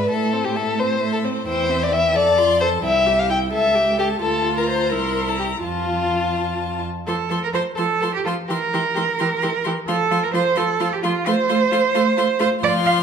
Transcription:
Already playing: G#2 E5
0.09 A2 A3 A4 E5
0.33 C4 C5
0.45 G4
0.55 A3 A4 E5
0.79 C4 C5
1.01 A3 E5
1.13 A4
1.24 C4 C5
1.47 E2 E4 C5 G5
1.69 C4 E5
1.83 D5
1.92 E4 E5 G5
2.15 F2 A4 D5 A5
2.38 F4 C6
2.60 A4 C5 A5
2.83 C2 E4 E5 G5
3.06 G4 E5
3.19 F5
3.30 E4 G5
3.52 C#2 A4 E5 A5
3.75 G4 G5
3.98 G4 A4 A5
4.21 D2 F4 A4 A5
4.57 A#4 A#5
4.69 C5
4.91 C2 E4 A#4 C6
5.28 A4 A#5
5.39 G4
5.63 F2 F4 A5
7.07 F3 A4 C6
7.29 F3 A4 C6
7.43 A#4
7.53 F3 A4 C5 C6
7.75 F3 A4 C6
8.01 F3 A4 C6
8.14 G4
8.25 F3 F4 A4 C6
8.48 E3 G4 A#4 C6
8.73 E3 G4 C6
8.95 E3 G4 C6
9.19 E3 G4 C6
9.42 E3 G4 C6
9.64 E3 G4 C6
9.88 F3 F4 A4 C6
10.11 F3 F4 C6
10.23 A#4
10.34 F3 F4 C5 C6
10.56 F3 F4 A4 C6
10.80 F3 F4 C6
10.93 G4
11.03 F3 F4 C6
11.26 A3 F4 C5 C6
11.49 A3 F4 C6
11.71 A3 F4 C6
11.94 A3 F4 C6
12.17 A3 F4 C6
12.39 A3 F4 C5 C6
12.61 F3 F4 D5 C6
12.86 F5

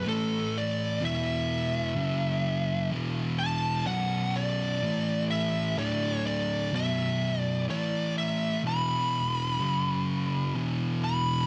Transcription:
0.07 A2 E3 A3 A4
0.58 D5
1.01 E2 B2 E3 E5
1.96 F#2 C#3 F#3
2.91 E2 B2 E3
3.39 A5
3.86 B1 F#2 B2 F#5
4.36 D5
4.83 A2 E3 A3
5.31 E5
5.77 D2 A2 D3 D5
6.15 C#5
6.27 D5
6.74 B1 F#2 B2 E5
7.40 D5
7.69 A2 E3 A3 D5
8.18 E5
8.64 E2 B2 E3 B5
9.60 F#2 C#3 F#3
10.55 E2 B2 E3
11.04 B5

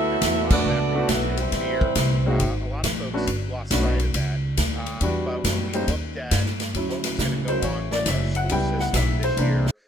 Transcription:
Already playing: D2 A3 B3 E4 F#4 A4 E5
0.21 E2, kick, snare, hi-hat pedal, ride
0.50 A3 B3 D4 E4 F#4 A4 D5, kick, crash
0.65 C#2
0.94 A3 B3 D4 E4 F#4
1.08 B1 B2 F#3 A3 B3 E4 F#4 B4, kick, snare, hi-hat pedal, ride
1.37 E3 G3 C4 E4 B4 C5, ride
1.52 A1, kick, snare, ride
1.81 kick
1.95 C2, kick, snare, hi-hat pedal, ride
2.26 G#3 A#3 C4 D#4 F#4
2.40 G#1, kick, ride
2.84 A#1, kick, snare, hi-hat pedal, ride
3.14 A3 B3 C#4 D4 F#4
3.27 G1, kick, ride
3.70 B1 A3 B3 C#4 D4 F#4, kick, snare, hi-hat pedal, ride
3.99 ride
4.14 C#2, kick, ride
4.57 D2, kick, snare, hi-hat pedal, ride
4.86 ride
5.01 E2 G3 B3 D4 E4 F#4, kick, ride
5.44 F#2, kick, snare, hi-hat pedal, ride
5.73 G3 A#3 C#4 D#4 C5, ride
5.87 D#2, kick, ride
6.31 G2, kick, snare, hi-hat pedal, ride
6.46 snare
6.60 snare, ride
6.74 D2 C#3 F#3 C#4 E4, kick, ride
6.89 snare
7.04 snare, ride
7.19 C#2, kick, snare, hi-hat pedal
7.48 F#3 C#4 E4 C5, ride
7.62 A1 C#5, kick, ride
7.91 D5, snare
8.06 F#1 E5, kick, snare, hi-hat pedal, ride
8.35 F#5, ride
8.49 C#2 C#3 G3 B3 E4 G5, kick, ride
8.79 F#5, snare
8.93 B1 E5, kick, snare, hi-hat pedal, ride
9.23 C5, ride
9.36 C2 D3 E3 A#3 C4 D4, kick, ride
9.66 snare

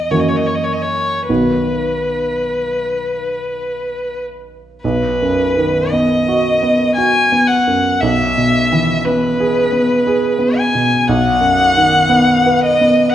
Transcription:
Already playing: D#5
0.10 F#2 E3 A#3 F#4 C#5
0.19 D#5
0.28 C#5
0.36 D#5
0.46 C#5
0.55 D#5
0.63 C#5
0.72 D#5
0.82 C#5
1.29 B1 D#3 B3 F#4 B4
4.83 B1 B4
5.22 F#2
5.57 D#3
5.91 B3 D#5
6.28 F#4
6.63 B3
6.95 F#4 G#5
7.32 B3
7.48 F#5
7.67 F#2
8.00 B1 E5
8.38 B2
8.72 E3
9.05 B3 B4
9.40 G#4
9.72 B3
10.07 G#4
10.39 B3
10.58 G#5
10.75 B2
11.07 B1 F#5
11.40 F#2
11.77 D#3
12.09 B3
12.46 B4
12.64 D#5
12.81 B3
13.09 F#5

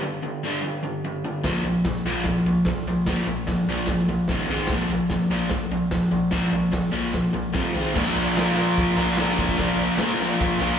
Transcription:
0.03 G2 D3
0.23 G2 D3
0.43 G2 D3 G3
0.62 G2 D3
0.83 G2 D3
1.05 G2 D3
1.25 G2 D3
1.44 A#2 F3 A#3, kick, snare, open hi-hat, shaker
1.64 A#2 F3, shaker
1.85 A#2 F3, kick, snare, open hi-hat, shaker
2.06 A#2 F3 A#3, shaker
2.24 A#2 F3, kick, snare, open hi-hat, shaker
2.46 A#2 F3, shaker
2.65 A#2 F3, kick, snare, open hi-hat, shaker
2.88 A#2 F3, shaker
3.06 A#2 F3 A#3, kick, snare, open hi-hat, shaker
3.28 A#2 F3, shaker
3.47 A#2 F3, kick, snare, open hi-hat, shaker
3.69 A#2 F3 A#3, shaker
3.87 A#2 F3, kick, snare, open hi-hat, shaker
4.09 A#2 F3, shaker
4.28 D#2 A#2 D#3, kick, snare, open hi-hat, shaker
4.49 G#2 D#3 G#3, shaker
4.67 kick, snare, open hi-hat, shaker
4.71 A#2 F3 A#3
4.91 A#2 F3, shaker
5.10 A#2 F3, kick, snare, open hi-hat, shaker
5.31 A#2 F3 A#3, shaker
5.49 A#2 F3, kick, snare, open hi-hat, shaker
5.72 A#2 F3, shaker
5.91 A#2 F3, kick, snare, open hi-hat, shaker
6.11 A#2 F3, shaker
6.31 A#2 F3 A#3, kick, snare, open hi-hat, shaker
6.52 A#2 F3, shaker
6.72 A#2 F3, kick, snare, open hi-hat, shaker
6.92 A#2 F3 A#3, shaker
7.14 A#2 F3, kick, snare, open hi-hat, shaker
7.33 A#2 F3, shaker
7.53 F2 C3 F3, kick, snare, open hi-hat, shaker
7.74 G#2 D#3 G#3, shaker
7.94 A#2 F3 A#3 D4 F4 A#4, kick, crash, shaker
8.17 shaker
8.28 shaker
8.35 A#2 F3 A#3 D4 F4 A#4, snare, open hi-hat, shaker
8.55 D4 F4 A#4, shaker
8.59 A#3
8.76 kick, open hi-hat, shaker
8.97 A#3 D4 F4 A#4
9.17 A#3 D4 F4 A#4, snare, open hi-hat, shaker
9.39 kick, shaker
9.49 kick
9.57 A#2 F3 A#3 D4 F4 A#4, kick, open hi-hat, shaker
9.79 shaker
9.90 shaker
9.98 A#2 F3 A#3 D4 F4, snare, open hi-hat, shaker
10.03 A#4
10.19 D4 F4 A#4, shaker
10.24 A#3
10.40 kick, open hi-hat, shaker
10.59 A#3 D4 F4 A#4, shaker

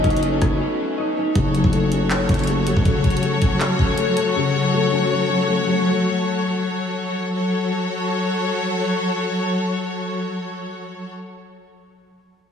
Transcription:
Already playing: F#3 A3 B3 C#4 D#4 A4 B4 D#5
0.04 F#1 C#4 C#5, kick, closed hi-hat
0.10 closed hi-hat
0.17 closed hi-hat
0.23 A3 A4, closed hi-hat
0.42 F#1 B3 B4, kick, cross-stick, closed hi-hat
0.61 C#4 C#5
0.98 D#4 D#5
1.17 C#4 C#5
1.35 F#1 C#3 F#3 F#4 A4 C#5, kick, closed hi-hat
1.55 F#3, closed hi-hat
1.64 F#1, kick
1.73 A3, closed hi-hat
1.92 C#4, closed hi-hat
2.10 C#5, clap, closed hi-hat
2.29 F#1 C#4, kick, closed hi-hat
2.34 closed hi-hat
2.39 closed hi-hat
2.44 closed hi-hat
2.47 A3, closed hi-hat
2.67 F#3, closed hi-hat
2.77 F#1, kick
2.85 C#3, kick, closed hi-hat
3.04 F#3, kick, closed hi-hat
3.10 closed hi-hat
3.17 closed hi-hat
3.23 A3, closed hi-hat
3.42 C#4, kick, closed hi-hat
3.60 C#5, clap, closed hi-hat
3.79 C#4, kick
3.98 A3, closed hi-hat
4.17 F#3, closed hi-hat
4.36 C#3
4.54 F#3
4.73 A3
4.92 C#4
5.10 C#5
5.29 C#4
5.48 A3
5.66 F#3
7.35 F#3 F#4 A4 C#5

